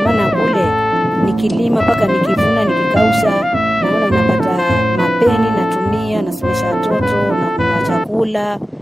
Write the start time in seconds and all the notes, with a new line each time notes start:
0.05 A1 E5
0.33 F3 C4 D4 E4 C5
0.53 A4
0.63 A1
0.92 F3 C4 D4 E4
1.21 A1 A2
1.50 F3 C4 D4 E4
1.79 A1 E5
2.08 F3 C4 D4 E4 C5
2.26 E5
2.37 A1 D5
2.65 F3 C4 D4 E4 C5
2.94 A1 A2 F5
3.24 F3 C4 D4 E4 D5
3.42 F5
3.52 A1 A2 E5
3.80 F3 C4 D4 E4 D5
4.10 A1 A2 C5
4.39 F3 C4 D4 E4 A4
4.58 C5
4.69 A1 A2
4.97 F3 C4 D4 E4 B4
5.26 A1 A2 A4
5.54 F3 C4 D4 E4
5.85 A1
6.14 F3 C4 D4 E4
6.42 A1 C5
6.71 F3 C4 D4 E4 A4
6.91 C5
6.99 A1 B4
7.28 F3 C4 D4 E4 A4
7.58 A1 B4
7.86 F3 C4 D4 E4 A4